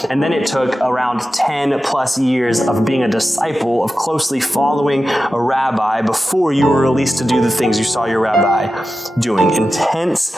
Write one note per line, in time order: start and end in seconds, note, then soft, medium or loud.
0.00 2.45 A#2 medium
0.00 2.48 F3 soft
0.00 0.16 G#3 soft
0.00 0.19 C#4 medium
0.00 1.15 A#4 medium
0.00 1.15 A#5 medium
0.17 2.51 G#3 soft
0.17 2.52 A#3 soft
0.17 2.52 C#4 soft
2.47 6.60 A#2 soft
2.47 6.61 F3 soft
2.53 4.52 G#3 soft
2.53 4.56 C#4 medium
4.53 6.62 G#3 soft
4.53 6.63 A#3 soft
4.53 6.64 C#4 soft
6.59 9.88 F2 soft
6.59 9.88 C3 soft
6.59 9.88 A3 soft
6.59 6.78 A5 medium
6.63 9.88 D#4 soft
6.63 6.79 A4 medium
7.31 7.64 A4 medium
7.31 7.67 A5 medium
7.63 7.82 F#4 medium
7.63 7.79 F#5 medium
8.34 9.37 F4 medium
8.34 9.43 F5 medium
9.38 9.88 D#3 soft
9.38 9.88 C4 soft
9.38 9.88 A4 medium
9.38 9.88 A5 loud
9.42 9.88 F3 soft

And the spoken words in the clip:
And then it took around 10 plus years of being a disciple, of closely following a rabbi before you were released to do the things you saw your rabbi doing. Intense